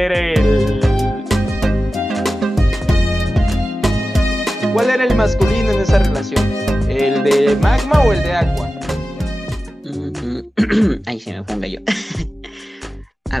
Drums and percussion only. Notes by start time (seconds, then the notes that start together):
0.36 kick, closed hi-hat
0.67 closed hi-hat
0.83 kick
0.99 closed hi-hat
1.31 snare, closed hi-hat
1.62 closed hi-hat
1.94 closed hi-hat
2.26 snare, closed hi-hat
2.57 kick, closed hi-hat
2.73 snare
2.89 kick, closed hi-hat
3.20 closed hi-hat
3.36 kick
3.52 closed hi-hat
3.84 snare, closed hi-hat
4.15 kick, closed hi-hat
4.47 snare, closed hi-hat
4.79 closed hi-hat
5.10 closed hi-hat
5.41 kick, closed hi-hat
5.73 closed hi-hat
5.89 kick
6.05 closed hi-hat
6.36 snare, closed hi-hat
6.68 closed hi-hat
6.99 closed hi-hat
7.31 snare, closed hi-hat
7.63 kick, closed hi-hat
7.78 snare
7.94 kick, closed hi-hat
8.25 closed hi-hat
8.41 kick
8.57 closed hi-hat
8.89 snare, closed hi-hat
9.20 kick, closed hi-hat
9.52 kick, snare, closed hi-hat
9.68 cross-stick
9.84 closed hi-hat
10.15 closed hi-hat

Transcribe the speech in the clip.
era el... ¿Cuál era el masculino en esa relación? ¿El de Magma o el de Aqua? Ahí se me ponga yo. A